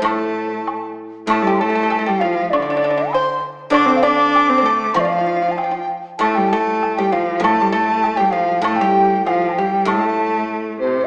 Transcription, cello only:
\new Staff \with { instrumentName = "Cello" } { \clef bass \time 2/4 \tempo 4 = 97 a4. r8 | a16 g16 a8. g16 f8 | d4. r8 | d'16 c'16 d'8. c'16 a8 |
f4. r8 | a16 g16 a8. g16 f8 | a16 g16 a8. g16 f8 | a16 g8. f8 g8 |
a4. c8 | }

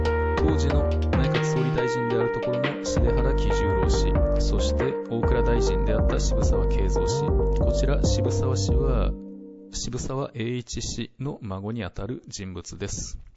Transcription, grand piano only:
\new Staff \with { instrumentName = "Grand piano" } { \time 4/4 \key g \minor \tempo 4 = 139 bes'8. g'16 bes'8 d''8 r8 c''8 bes'8 r8 | bes'8. g'16 bes'8 d''8 r8 c''8 bes'4 | bes'8. g'16 bes'8 d''8 r8 c''8 bes'8 r8 | bes'8. g'16 bes'8 d''8 r8 c''8 bes'4 |
bes'8. g'16 bes'8 d''8 r8 c''8 bes'8 r8 | bes'8 r2. r8 | }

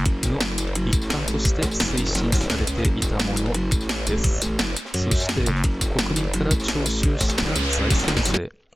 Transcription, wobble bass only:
\new Staff \with { instrumentName = "Wobble bass" } { \clef bass \time 4/4 \key fis \minor \tempo 4 = 172 fis,,2~ fis,,8 a,,4.~ | a,,4 fis,,8 fis,,4. cis,4 | fis,,2~ fis,,8 a,,4.~ | a,,4 fis,,8 r8 fis,4. r8 |
fis,,2~ fis,,8 a,,4.~ | a,,4 fis,,8 cis,4 fis,,4. | }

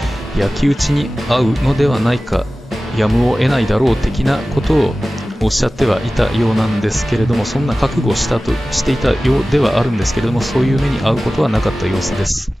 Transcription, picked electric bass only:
\new Staff \with { instrumentName = "Picked electric bass" } { \clef bass \time 4/4 \key e \phrygian \tempo 4 = 156 e,,4 g,,8 r8 d,8 e,,8 e,,8 e,,8 | g,,8 e,,8 e,,8 r4. e,,4 | g,,4 bes,,8 r8 f,,8 g,,8 g,,8 g,,8 | bes,,8 g,,8 g,,8 r4. g,,4 |
e,,4 g,,8 r8 d,8 e,,8 e,,8 e,,8 | g,,8 e,,8 e,,8 r8 d,4. e,,8 | g,,4 bes,,8 r8 f,,8 g,,8 g,,8 g,,8 | bes,,8 g,,8 g,,8 r8 f,,4. g,,8 | }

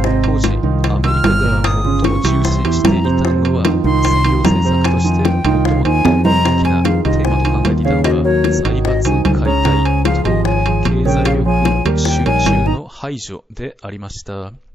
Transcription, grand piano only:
\new Staff \with { instrumentName = "Grand piano" } { \time 4/4 \key f \minor \tempo 4 = 150 <c c' c''>4 <ees ees' f'>8 <ees ees' f'>4 <ees ees' f'>4 <bes, bes bes'>8~ | <bes, bes bes'>8 <des des' f'>4 <e e' g'>4 <e e' g'>4 <c c' c''>8 | <c c' c''>4 <ees ees' f'>8 <ees ees' f'>4 <ees ees' f'>4 <c c' c''>8~ | <c c' c''>8 <ees ees' f'>4 <ees ees' f'>4 <ees ees' f'>4 <c c' c''>8 |
<c c' c''>4 <ees ees' f'>8 <ees ees' f'>4 <ees ees' f'>4 <des des' des''>8~ | <des des' des''>8 <ges ges' bes'>4 <ees ees' ges'>4 <ees ees' ges'>4 <des des' des''>8 | <des des' des''>4 <f f' aes'>8 <f f' aes'>4 <f f' aes'>4 <des des' des''>8~ | <des des' des''>8 <f f' aes'>4 <g g' bes'>4 <g ees' bes'>4 <ees ees' ees''>8 | }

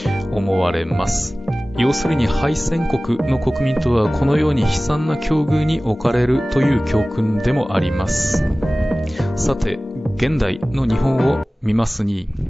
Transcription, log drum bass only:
\new Staff \with { instrumentName = "Log drum bass" } { \clef bass \time 4/4 \key g \minor \tempo 4 = 105 g,,8. r8. g,,4 bes,,8. r16 ees,8~ | ees,8 r4 d,4 ees,8 d,8 ees,8 | g,,8. r8. g,,4 bes,,8. r16 ees,8~ | ees,8 r4 d,4 ees,8 d,8 ees,8 |
g,,8. r8. g,,4 bes,,8. r16 ees,8 | }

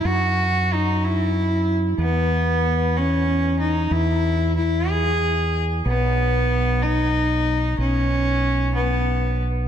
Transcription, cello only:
\new Staff \with { instrumentName = "Cello" } { \time 6/8 \key b \major \tempo 4. = 62 fis'4 dis'8 e'4 r8 | b4. cis'4 dis'8 | e'4 e'8 gis'4 r8 | b4. dis'4. |
cis'4. b4 r8 | }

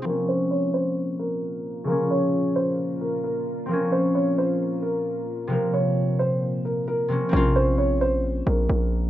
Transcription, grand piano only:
\new Staff \with { instrumentName = "Grand piano" } { \time 4/4 \key bes \minor \tempo 4 = 132 bes'8 c''8 des''8 c''4 bes'4. | bes'8 des''4 c''4 bes'8 bes'4 | bes'8 c''8 des''8 c''4 bes'4. | bes'8 des''4 c''4 bes'8 bes'4 |
bes'8 c''8 des''8 c''4 bes'4. | }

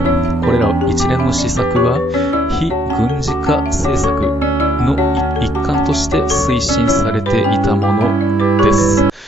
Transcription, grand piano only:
\new Staff \with { instrumentName = "Grand piano" } { \time 6/4 \key d \major \tempo 4 = 158 e'8 r8 g'8 cis'8 r8 g'8 cis'8 r8 g'8 cis''8 r8 cis'8 | e'8 r8 fis'8 cis'8 r8 fis'8 cis'8 r8 fis'8 cis''8 r8 cis'8 | e'8 r8 fis'8 cis'8 r8 fis'8 cis'8 r8 fis'8 cis''8 r8 cis'8 | e'8 r8 g'8 cis'8 r8 g'8 cis'8 r8 g'8 cis''8 r8 cis'8 | }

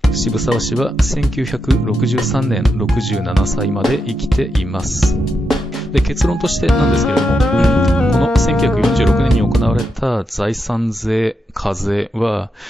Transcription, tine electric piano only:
<<
  \new Staff \with { instrumentName = "Tine electric piano" } { \time 7/8 \key des \major \tempo 4 = 126 r2. r8 | r2 r8 aes''8 f''8 | r2. r8 | r2 r8 aes''8 ees''8 |
r2. r8 | r2. r8 | }
  \new Staff \with { instrumentName = "Tine electric piano" } { \clef bass \time 7/8 \key des \major <ees aes des' f'>2.~ <ees aes des' f'>8 | <bes, ees aes des' f'>2.~ <bes, ees aes des' f'>8 | <ees aes des' f'>2.~ <ees aes des' f'>8 | <ees aes des' ges'>2.~ <ees aes des' ges'>8 |
<ees aes des' f'>8. r16 <ees aes des' ees'>8. r16 <ees aes des' f'>4 r8 | <ees aes des' f'>8. r16 <ees aes des' f'>8. r16 <ees aes des' f'>4 r8 | }
>>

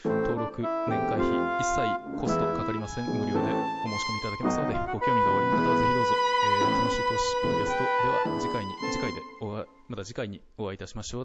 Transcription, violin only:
\new Staff \with { instrumentName = "Violin" } { \time 4/4 \key a \minor \tempo 4 = 110 r1 | r4 gis''4 a''4 c'''8. r16 | r2 b''2~ | b''2 g''8 a''16 a''16 b''4 |
c'''8 r2. r8 | }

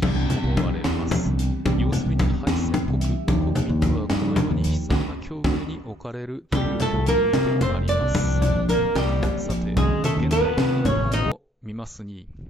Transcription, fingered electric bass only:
\new Staff \with { instrumentName = "Fingered electric bass" } { \clef bass \time 6/8 \key c \major \tempo 4. = 74 c,8 r16 c,8 r16 e,8 r16 c,8 r16 | c,8 r16 c,8 r16 e,8 r16 c,8 r16 | ees,8 r16 ees,8 r16 g,8 r16 ees,8 r16 | d,16 r8. d,16 r4. r16 |
\key g \dorian c,16 r8 c,8 r16 c8 f,,8. c,16 | c,8. bes,,8 r16 c,8 r8 bes,,8 | c,16 r8 dis,8 r16 c8 a,,8. c,16 | }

